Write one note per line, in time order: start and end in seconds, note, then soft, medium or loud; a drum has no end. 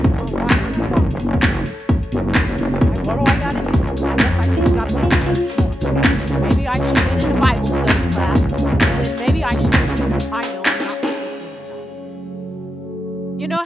0.00 3.74 A4 medium
0.00 11.12 C#5 medium
0.00 3.74 A5 medium
0.04 0.49 F#1 loud
0.04 kick loud
0.04 closed hi-hat medium
0.18 closed hi-hat soft
0.27 open hi-hat loud
0.50 0.85 A1 medium
0.50 kick loud
0.50 clap loud
0.50 closed hi-hat medium
0.65 closed hi-hat medium
0.74 open hi-hat loud
0.88 1.18 F#1 medium
0.97 kick loud
0.97 closed hi-hat medium
1.11 closed hi-hat soft
1.20 1.64 F#1 loud
1.20 open hi-hat loud
1.34 kick medium
1.43 kick loud
1.43 clap loud
1.43 closed hi-hat medium
1.57 closed hi-hat medium
1.66 open hi-hat loud
1.80 closed hi-hat soft
1.89 kick loud
1.89 closed hi-hat medium
2.03 closed hi-hat soft
2.12 2.57 F#1 medium
2.12 open hi-hat loud
2.35 kick loud
2.35 clap loud
2.35 closed hi-hat medium
2.49 closed hi-hat soft
2.58 2.80 F#1 medium
2.58 open hi-hat loud
2.81 3.16 F#1 medium
2.81 kick loud
2.81 closed hi-hat medium
2.95 closed hi-hat soft
3.04 open hi-hat loud
3.18 3.49 A1 medium
3.27 kick loud
3.27 clap loud
3.27 closed hi-hat medium
3.42 closed hi-hat medium
3.50 3.72 F#1 loud
3.50 open hi-hat loud
3.65 closed hi-hat soft
3.74 4.18 C#2 loud
3.74 11.82 C#4 medium
3.74 kick loud
3.74 closed hi-hat medium
3.74 shaker medium
3.88 11.12 G#4 medium
3.88 closed hi-hat soft
3.97 open hi-hat loud
3.97 shaker medium
4.20 4.55 F2 loud
4.20 kick loud
4.20 snare loud
4.20 clap loud
4.20 closed hi-hat medium
4.20 shaker medium
4.34 closed hi-hat medium
4.43 open hi-hat loud
4.43 shaker medium
4.57 4.88 C#2 loud
4.57 4.74 F4 medium
4.66 kick loud
4.66 closed hi-hat medium
4.66 shaker medium
4.80 closed hi-hat soft
4.89 5.34 C#2 loud
4.89 open hi-hat loud
4.89 shaker medium
5.03 5.09 F4 medium
5.03 kick medium
5.12 5.21 F4 medium
5.12 kick loud
5.12 snare loud
5.12 clap loud
5.12 closed hi-hat medium
5.12 open hi-hat medium
5.26 5.32 F4 medium
5.26 closed hi-hat soft
5.35 5.44 F4 medium
5.35 open hi-hat loud
5.35 shaker medium
5.49 snare medium
5.49 closed hi-hat soft
5.58 kick loud
5.58 closed hi-hat medium
5.58 shaker medium
5.72 closed hi-hat medium
5.81 6.26 C#2 medium
5.81 11.83 F5 medium
5.81 open hi-hat loud
5.81 shaker medium
5.95 6.01 C#4 medium
6.04 6.13 C#4 medium
6.04 kick loud
6.04 snare loud
6.04 clap loud
6.04 closed hi-hat medium
6.04 shaker medium
6.18 snare soft
6.18 closed hi-hat medium
6.27 6.49 C#2 loud
6.27 open hi-hat loud
6.27 shaker medium
6.50 kick loud
6.50 closed hi-hat medium
6.50 shaker medium
6.65 closed hi-hat medium
6.74 6.95 C#2 loud
6.74 open hi-hat loud
6.74 shaker medium
6.88 snare soft
6.97 7.18 F2 loud
6.97 kick loud
6.97 snare loud
6.97 clap loud
6.97 closed hi-hat medium
6.97 shaker medium
7.11 closed hi-hat medium
7.20 7.41 B1 loud
7.20 snare soft
7.20 open hi-hat loud
7.20 shaker medium
7.34 closed hi-hat soft
7.43 7.88 C#2 loud
7.43 kick loud
7.43 closed hi-hat medium
7.43 shaker medium
7.57 closed hi-hat medium
7.66 open hi-hat loud
7.66 shaker medium
7.88 8.24 F2 medium
7.88 kick loud
7.88 snare loud
7.88 clap loud
7.88 closed hi-hat medium
7.88 shaker medium
8.03 closed hi-hat medium
8.12 open hi-hat loud
8.12 shaker medium
8.26 8.57 C#2 medium
8.35 kick loud
8.35 closed hi-hat medium
8.35 shaker medium
8.49 closed hi-hat medium
8.58 9.03 C#2 loud
8.58 open hi-hat loud
8.58 shaker medium
8.72 kick medium
8.81 kick loud
8.81 snare loud
8.81 clap loud
8.81 closed hi-hat medium
8.81 open hi-hat medium
8.95 closed hi-hat medium
9.04 open hi-hat loud
9.04 shaker medium
9.17 snare medium
9.17 closed hi-hat soft
9.27 kick loud
9.27 closed hi-hat medium
9.27 shaker medium
9.41 closed hi-hat medium
9.51 9.95 C#2 medium
9.51 open hi-hat loud
9.51 shaker medium
9.65 kick medium
9.65 closed hi-hat soft
9.73 kick loud
9.73 snare loud
9.73 clap loud
9.73 closed hi-hat medium
9.73 shaker medium
9.87 snare soft
9.87 closed hi-hat medium
9.97 10.18 C#2 medium
9.97 open hi-hat loud
9.97 shaker medium
10.11 closed hi-hat soft
10.20 closed hi-hat medium
10.20 shaker medium
10.34 closed hi-hat medium
10.42 snare loud
10.42 open hi-hat loud
10.42 shaker medium
10.66 snare medium
10.66 clap loud
10.66 closed hi-hat medium
10.66 shaker medium
10.80 snare medium
10.80 closed hi-hat medium
10.89 open hi-hat loud
10.89 shaker medium
11.03 snare medium
11.03 closed hi-hat soft
11.12 13.57 F#3 medium
11.12 13.57 C#4 medium
11.12 13.57 F#4 medium
11.12 13.57 A4 medium
11.12 crash medium
11.28 13.57 C#5 medium
12.93 13.57 A5 medium